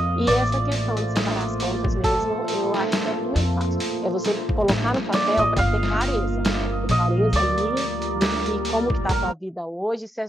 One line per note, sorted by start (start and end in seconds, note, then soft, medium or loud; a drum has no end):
0.00 0.22 F2 loud
0.00 5.52 A3 medium
0.00 9.34 A#3 medium
0.00 9.05 F4 medium
0.00 5.52 C5 loud
0.00 0.33 D#5 loud
0.00 0.74 F5 loud
0.27 2.00 A1 medium
0.27 2.74 D5 loud
0.27 open hi-hat medium
0.52 closed hi-hat soft
0.72 open hi-hat medium
0.97 closed hi-hat soft
1.16 snare loud
1.16 open hi-hat medium
1.41 closed hi-hat soft
1.60 open hi-hat medium
1.85 kick loud
2.04 4.97 A4 medium
2.04 kick loud
2.04 open hi-hat medium
2.48 open hi-hat medium
2.74 snare soft
2.92 snare loud
2.92 open hi-hat medium
3.36 3.75 F2 loud
3.36 open hi-hat medium
3.61 closed hi-hat soft
3.80 open hi-hat medium
4.24 snare soft
4.24 open hi-hat medium
4.49 kick loud
4.68 4.90 A1 medium
4.68 snare loud
4.68 open hi-hat medium
4.94 snare soft
5.13 5.45 D5 medium
5.13 snare loud
5.13 open hi-hat medium
5.37 5.54 A1 medium
5.37 6.91 D#5 loud
5.37 closed hi-hat soft
5.56 6.85 G1 loud
5.56 9.34 G3 medium
5.56 9.34 A#4 loud
5.56 7.80 F5 loud
5.56 kick loud
5.56 open hi-hat loud
5.83 snare soft
6.01 open hi-hat medium
6.45 snare loud
6.45 open hi-hat medium
6.89 7.28 A#1 loud
6.89 7.42 D#5 medium
6.89 open hi-hat medium
7.33 9.06 D2 medium
7.33 9.34 D5 loud
7.33 open hi-hat medium
7.58 closed hi-hat soft
7.77 open hi-hat medium
8.02 closed hi-hat soft
8.21 snare loud
8.21 open hi-hat medium
8.46 closed hi-hat soft
8.65 open hi-hat medium
8.90 kick medium
9.09 9.34 G4 medium
9.09 9.34 A#4 medium
9.09 kick loud
9.09 open hi-hat medium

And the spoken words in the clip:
E essa questão de separar as contas mesmo, eu acho que é o primeiro passo. É você colocar no papel para ter clareza. Ter clareza ali do que, como que está a tua vida hoje, se é a